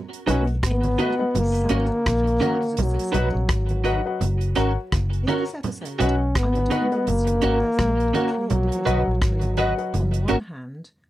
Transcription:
0.13 closed hi-hat
0.26 fingered electric bass B1, trombone C#4, clean electric guitar D#4 F#4 B4, grand piano F#4 B4 D#5 F#5, closed hi-hat, low conga
0.47 closed hi-hat
0.63 fingered electric bass G#1, trombone B3, kick, cross-stick, closed hi-hat
0.83 closed hi-hat, high conga
0.98 clean electric guitar D#4 F#4 B4, grand piano F#4 B4 D#5 F#5, closed hi-hat, high conga
1.19 grand piano F#4 B4 D#5 F#5
1.35 fingered electric bass F#1, trombone A#3, closed hi-hat, low conga
1.55 closed hi-hat
1.69 fingered electric bass G#1, clean electric guitar C#4 F#4 A#4, grand piano F#4 A#4 C#5 F#5, closed hi-hat
2.06 fingered electric bass A#1, kick, cross-stick, closed hi-hat, high conga
2.27 closed hi-hat
2.40 clean electric guitar C#4 F#4 A#4, grand piano F#4 A#4 C#5 F#5, closed hi-hat, high conga
2.61 muted clean electric guitar stroke, closed hi-hat
2.77 fingered electric bass B1, closed hi-hat, low conga
2.82 trombone F#3
2.99 closed hi-hat
3.12 fingered electric bass B1, clean electric guitar D#4 F#4 B4, grand piano F#4 B4 D#5 F#5, closed hi-hat, low conga
3.35 fingered electric bass A#1
3.49 fingered electric bass G#1, trombone F#3, kick, cross-stick, closed hi-hat
3.69 closed hi-hat, high conga
3.84 clean electric guitar D#4 F#4 B4, grand piano F#4 B4 D#5 F#5, closed hi-hat, high conga
4.05 grand piano F#4 B4 D#5 F#5
4.21 fingered electric bass F#1, closed hi-hat, low conga
4.41 closed hi-hat
4.55 fingered electric bass G#1, clean electric guitar C#4 F#4 A#4, grand piano F#4 A#4 C#5 F#5, cross-stick, closed hi-hat
4.92 fingered electric bass F#1, kick, cross-stick, closed hi-hat, high conga
5.13 closed hi-hat
5.28 clean electric guitar C#4 F#4 A#4, grand piano F#4 A#4 C#5 F#5, closed hi-hat, high conga
5.48 muted clean electric guitar stroke, closed hi-hat
5.63 closed hi-hat, low conga
5.85 closed hi-hat
5.99 fingered electric bass B1, trombone C#4, clean electric guitar D#4 F#4 B4, grand piano F#4 B4 D#5 F#5, closed hi-hat, low conga
6.35 fingered electric bass G#1, trombone B3, kick, cross-stick, closed hi-hat
6.55 closed hi-hat, high conga
6.70 clean electric guitar D#4 F#4 B4, grand piano F#4 B4 D#5 F#5, closed hi-hat, high conga
6.92 grand piano F#4 B4 D#5 F#5, closed hi-hat
7.07 fingered electric bass F#1, trombone A#3, closed hi-hat, low conga
7.27 muted clean electric guitar stroke, closed hi-hat
7.42 fingered electric bass G#1, clean electric guitar C#4 F#4 A#4, grand piano F#4 A#4 C#5 F#5, closed hi-hat
7.79 fingered electric bass A#1, kick, cross-stick, closed hi-hat, high conga
8.00 closed hi-hat
8.13 clean electric guitar C#4 F#4 A#4, grand piano F#4 A#4 C#5 F#5, closed hi-hat, high conga
8.35 muted clean electric guitar stroke
8.50 fingered electric bass B1, trombone F#3, closed hi-hat, low conga
8.72 closed hi-hat
8.85 fingered electric bass B1, clean electric guitar F#4 B4 D#5, grand piano F#4 B4 D#5 F#5, closed hi-hat, low conga
9.07 fingered electric bass A#1
9.22 fingered electric bass G#1, trombone F#3, kick, cross-stick, closed hi-hat
9.41 closed hi-hat, high conga
9.57 grand piano F#4 B4 D#5 F#5, clean electric guitar F#4 B4 D#5, closed hi-hat, high conga
9.77 grand piano F#4 B4 D#5 F#5, closed hi-hat
9.94 fingered electric bass F#1, closed hi-hat, low conga
10.14 closed hi-hat
10.28 fingered electric bass G#1, clean electric guitar C#4 F#4 A#4, grand piano F#4 A#4 C#5 F#5, closed hi-hat

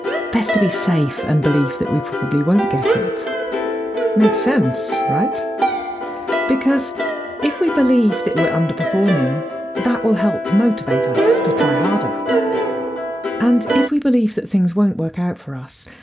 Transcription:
0.04 ukulele D4 F4 G4 B4 E5
0.46 ukulele D4 F4 B4 D5
0.73 ukulele D4 F4 G4 B4
1.17 ukulele D4 F4 C5
1.43 ukulele D4 F4 G4 B4
1.85 ukulele D4 F4 B4
2.12 ukulele D4 F4 G4 B4
2.54 ukulele D4 F4 B4
2.58 ukulele G4
2.82 ukulele C4 E4 G4 A4 C5
3.24 ukulele C4 E4 A4 C5
3.38 ukulele B4
3.52 ukulele C4 E4 G4 A4
3.94 ukulele C4 E4 A4
4.20 ukulele C4 E4 G4 A4
4.63 ukulele C4 E4 A4
4.88 ukulele C4 E4 G4 A4 G5
5.31 ukulele C4 E4 A4
5.58 ukulele D4 F4 G4 B4 F5
6.01 ukulele D4 F4 B4
6.28 ukulele D4 F4 G4 B4
6.32 ukulele E5
6.70 ukulele D4 F4 B4
6.96 ukulele D4 F4 G4 B4 D#5
7.17 ukulele D5
7.39 ukulele D4 F4 B4
7.66 ukulele D4 F4 G4 B4
8.09 ukulele D4 F4 B4
8.36 ukulele C4 E4 G4 B4 E5
8.79 ukulele C4 E4 B4 D5
9.06 ukulele C4 E4 G4 C5
9.50 ukulele C4 E4
9.75 ukulele C4 E4 G4 B4 C5
9.87 ukulele B4
10.18 ukulele C4 E4 B4
10.44 ukulele C4 E4 G4 B4
10.87 steel-string acoustic guitar E3, ukulele E4 B4
10.91 ukulele G4
11.14 steel-string acoustic guitar G3, ukulele C4 E4 G4 C5
11.57 steel-string acoustic guitar G3, ukulele C4 D4 E4 B4
11.83 ukulele C4 E4 G4 B4
12.26 steel-string acoustic guitar F3, ukulele C4 E4 A4 B4
12.30 ukulele C4
12.52 steel-string acoustic guitar E3, ukulele E4 G4 B4
12.57 ukulele G4 B4
12.96 ukulele E4 B4
13.24 ukulele C4 E4 G4 B4
13.66 steel-string acoustic guitar G3, ukulele C4 D4 E4 B4

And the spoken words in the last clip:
best to be safe and believe that we probably won't get it. Makes sense, right? Because if we believe that we're underperforming, that will help motivate us to try harder. And if we believe that things won't work out for us,